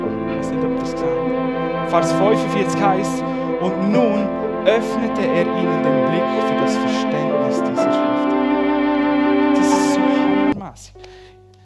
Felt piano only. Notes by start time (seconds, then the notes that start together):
0.03 A2
0.28 C4
0.53 B4
0.77 E4
1.01 B4
1.26 C4
1.52 B4
1.76 E4
1.99 E3 E5
2.25 C4
2.50 B4
2.74 E4
3.22 C4
3.46 B4
3.70 E4
3.93 F2 D5
4.19 C4
4.43 A4
4.67 F4
5.15 C4
5.39 A4
5.63 F4
5.85 C3 C5
6.11 C4
6.36 A4
6.60 F4
7.08 C4
7.30 A4 D5
7.57 F4
7.77 C2 E5
8.03 C4
8.27 G4
8.51 D4
9.00 C4
9.25 G4
9.50 D4
9.72 G2 A5
9.99 C4
10.24 G4
10.48 D4